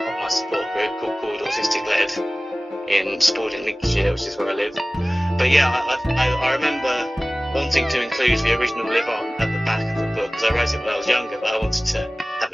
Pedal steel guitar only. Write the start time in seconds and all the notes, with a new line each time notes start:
0.00 A#4 F#5
0.54 A#4 F#5
1.46 C5 A5
2.19 G5
4.78 D5 A#5
4.99 D5 A5
5.55 D5 A#5
6.10 D5 B5
6.54 A5
6.65 B4 G5
7.22 B4 F#5
7.77 G4 D5
8.12 E4 C#5
8.33 G4 D5
8.73 C#5
8.87 A4 F#5
9.42 G4 E5
10.33 F#4 D5
12.20 F#4 D5